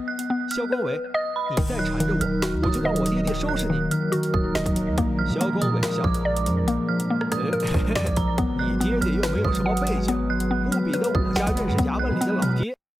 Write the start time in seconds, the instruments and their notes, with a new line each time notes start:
Already playing: synth pluck B3 B4 D#5
0.08 synth bell F#6
0.19 closed hi-hat
0.30 synth pluck B3
0.51 synth bell F6, closed hi-hat
0.72 synth pluck B4
1.14 synth pluck D#5, synth bell D#6
1.36 synth bell B5
1.57 808-style bass D#1, harp D#3, synth pluck D#3, analog synth pad F#3 D#4 A#4, kick, closed hi-hat, crash
1.78 harp F#3, synth bell F#6
2.00 808-style bass F1, synth pluck D#3, harp A#3, closed hi-hat
2.10 808-style bass D#1
2.21 808-style bass D#1, harp D#3, synth bell F6, closed hi-hat
2.42 harp D#3, synth pluck F#4, snare, closed hi-hat
2.53 808-style bass D#2
2.63 808-style bass D#1, harp F#3, synth bell D#6, kick
2.74 closed hi-hat
2.85 harp D#3, synth pluck D#5
2.96 closed hi-hat
3.06 harp F#3, closed hi-hat
3.27 synth pluck D#3, harp D#3, closed hi-hat
3.48 harp F#3, synth bell F#6
3.59 closed hi-hat
3.70 synth pluck D#3, harp A#3
3.91 harp D#3, synth bell F6, closed hi-hat
4.12 harp D#3, synth pluck F#4, closed hi-hat
4.23 closed hi-hat
4.34 808-style bass D#1, harp F#3, synth bell D#6, kick
4.55 808-style bass D#1, harp D#3, synth pluck D#5, snare
4.66 808-style bass D1, kick, closed hi-hat
4.76 harp F#3, closed hi-hat
4.87 808-style bass D#2
4.98 808-style bass A#1, harp A#2, analog synth pad G#3 D4, synth pluck A#3, kick, closed hi-hat
5.19 harp F3, synth bell F6
5.30 808-style bass F3
5.41 harp G#3, synth pluck A#3, closed hi-hat
5.61 harp A#2, 808-style bass A#2, synth bell D#6, closed hi-hat
5.83 harp A#2, synth pluck A#4, snare, closed hi-hat
6.04 808-style bass A#1, harp F3, synth bell D6, kick
6.14 closed hi-hat
6.25 harp A#2, synth pluck D5
6.37 closed hi-hat
6.46 808-style bass F2, harp F3, closed hi-hat
6.63 808-style bass A#1
6.68 harp A#2, synth pluck A#3, closed hi-hat
6.88 harp F3, synth bell F6
7.00 closed hi-hat
7.10 harp G#3, synth pluck A#3
7.21 cross-stick
7.31 harp A#2, synth bell D#6, cross-stick, closed hi-hat
7.53 harp A#2, synth pluck A#4, closed hi-hat
7.60 closed hi-hat
7.67 closed hi-hat
7.74 808-style bass A#1, harp F3, kick
7.95 808-style bass F2, harp A#2, synth pluck D5, synth bell D6, snare
8.06 808-style bass A#1, kick, closed hi-hat
8.16 808-style bass A#1, harp F3, synth bell A#5, kick, closed hi-hat
8.38 808-style bass G#1, harp F#3, analog synth pad G#3 F#4 B4, synth pluck B3, kick, closed hi-hat
8.59 harp G#3, synth bell F#6
8.80 808-style bass A#1, synth pluck B3, harp B3, closed hi-hat
8.91 808-style bass G#1
9.01 808-style bass G#1, harp F#3, synth bell F6, closed hi-hat
9.23 harp F#3, synth pluck B4, snare, closed hi-hat
9.34 808-style bass G#2
9.44 808-style bass G#1, harp G#3, synth bell D#6, kick
9.55 closed hi-hat
9.65 harp F#3, synth pluck F#5
9.77 closed hi-hat
9.87 harp G#3, closed hi-hat
10.08 harp F#3, synth pluck B3, closed hi-hat
10.29 harp G#3, synth bell F#6
10.40 closed hi-hat
10.51 synth pluck B3, harp B3
10.72 harp F#3, synth bell F6, closed hi-hat
10.93 harp F#3, synth pluck B4, closed hi-hat
11.04 closed hi-hat
11.14 808-style bass G#1, harp G#3, synth bell D#6, kick
11.35 808-style bass G#1, harp F#3, synth pluck F#5, snare
11.47 808-style bass F#1, kick, closed hi-hat
11.57 harp G#3, closed hi-hat
11.68 808-style bass G#2
11.78 808-style bass B1, harp F#3, synth pluck B3, analog synth pad D#4, kick, closed hi-hat
11.99 harp G#3, synth bell F#6
12.10 808-style bass F#3
12.21 synth pluck B3, harp B3, closed hi-hat
12.42 808-style bass B2, harp F#3, synth bell F6, closed hi-hat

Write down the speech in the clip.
：“萧光伟，你再缠着我，我就让我爹爹收拾你。”萧光伟笑道：“哎，嘿嘿，你爹爹又没有什么背景，不比得我家认识衙门里的老爹，